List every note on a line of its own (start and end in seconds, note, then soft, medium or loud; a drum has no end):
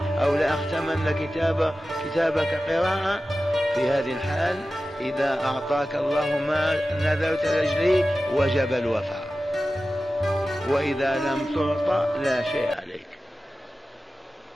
0.00 2.62 D2 medium
0.00 0.95 A2 medium
0.00 0.41 D3 medium
0.00 0.23 D5 soft
0.00 tabla na medium
0.00 tabla ge medium
0.24 0.46 G4 medium
0.24 tabla ge soft
0.41 1.51 D3 medium
0.48 0.72 A4 medium
0.48 tabla na medium
0.48 tabla ge medium
0.72 0.96 G4 loud
0.72 tabla te medium
0.95 3.19 A2 medium
0.95 1.63 D#4 medium
0.95 1.16 D5 soft
0.95 tabla na medium
0.95 tabla ge medium
1.17 1.40 D5 soft
1.42 1.63 D5 soft
1.42 tabla tin medium
1.42 tabla ge medium
1.51 2.05 D3 medium
1.84 1.89 A#4 medium
1.89 2.33 A4 medium
1.89 tabla na medium
2.05 3.75 D3 medium
2.14 2.35 D5 soft
2.35 2.84 A#4 medium
2.35 tabla tin medium
2.35 tabla ge medium
2.58 4.84 D2 medium
2.58 2.82 D5 soft
2.58 tabla na medium
2.70 tabla ke medium
2.82 3.07 D5 medium
2.82 tabla na medium
2.82 tabla ge medium
3.05 3.29 D5 soft
3.05 tabla te medium
3.20 5.40 A2 medium
3.28 3.53 D5 medium
3.28 tabla tin medium
3.28 tabla ge medium
3.53 3.75 A#4 medium
3.75 4.30 D3 medium
3.75 3.86 A#4 medium
3.75 tabla na medium
3.86 4.10 A4 medium
3.99 4.21 D5 soft
3.99 tabla na medium
4.10 4.23 G4 medium
4.23 4.46 F#4 medium
4.23 tabla tin medium
4.23 tabla ge medium
4.30 5.95 D3 medium
4.46 4.70 G4 medium
4.71 5.16 A4 medium
4.71 tabla na medium
4.84 7.03 D2 medium
4.97 5.17 D5 soft
5.15 5.39 G4 medium
5.15 tabla tin medium
5.39 7.58 A2 medium
5.39 5.83 A4 medium
5.39 tabla na medium
5.62 tabla na medium
5.86 6.07 D5 soft
5.95 6.49 D3 medium
6.09 6.21 D5 medium
6.09 tabla tin medium
6.21 6.55 C#5 medium
6.49 8.13 D3 medium
6.54 6.66 D5 medium
6.54 tabla na medium
6.54 tabla ge medium
6.66 6.98 C#5 medium
6.78 tabla te medium
6.90 tabla ge medium
6.99 7.23 C#5 medium
6.99 tabla tin medium
6.99 tabla ge medium
7.03 9.23 D2 medium
7.23 7.47 D5 medium
7.44 7.63 D#5 medium
7.44 tabla na medium
7.44 tabla ge medium
7.58 9.74 A2 medium
7.64 7.70 D#5 medium
7.69 7.87 D5 medium
7.69 tabla ge soft
7.89 8.15 C#5 medium
7.89 7.92 D5 medium
7.93 tabla na medium
7.93 tabla ge medium
8.13 8.69 D3 medium
8.13 8.36 D5 medium
8.13 tabla te medium
8.37 9.02 A#4 medium
8.37 tabla na medium
8.37 tabla ge medium
8.62 8.83 D5 soft
8.69 10.31 D3 medium
8.85 tabla tin medium
8.85 tabla ge medium
9.08 tabla na medium
9.23 11.36 D2 medium
9.31 9.51 D5 soft
9.31 tabla na medium
9.54 10.17 F#4 medium
9.75 11.89 A2 medium
9.75 9.97 D5 soft
9.75 tabla tin medium
9.75 tabla ge medium
10.00 10.20 D5 soft
10.20 10.45 G4 medium
10.20 tabla na medium
10.20 tabla ge medium
10.31 10.83 D3 medium
10.43 10.60 F#4 medium
10.43 tabla ge medium
10.61 10.66 A4 medium
10.61 tabla tin medium
10.61 tabla ge medium
10.68 11.13 G4 medium
10.83 12.42 D3 medium
10.88 tabla na medium
11.11 11.36 D#4 medium
11.11 tabla na medium
11.36 12.73 D2 medium
11.36 11.98 D4 medium
11.56 11.77 D5 soft
11.56 tabla tin medium
11.56 tabla ge medium
11.79 11.99 D5 soft
11.90 12.73 A2 medium
12.00 12.22 D5 soft
12.00 tabla na medium
12.24 12.47 D#5 loud
12.42 12.73 D3 medium
12.42 12.67 D5 medium
12.42 tabla tin medium
12.68 tabla na medium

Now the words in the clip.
أو لأختمن كتاب كتابك قراءة. في هذه الحال إذا أعطاك الله ما نذرت لأجله وجب الوفاء. وإذا لم تعطى لا شيء عليك.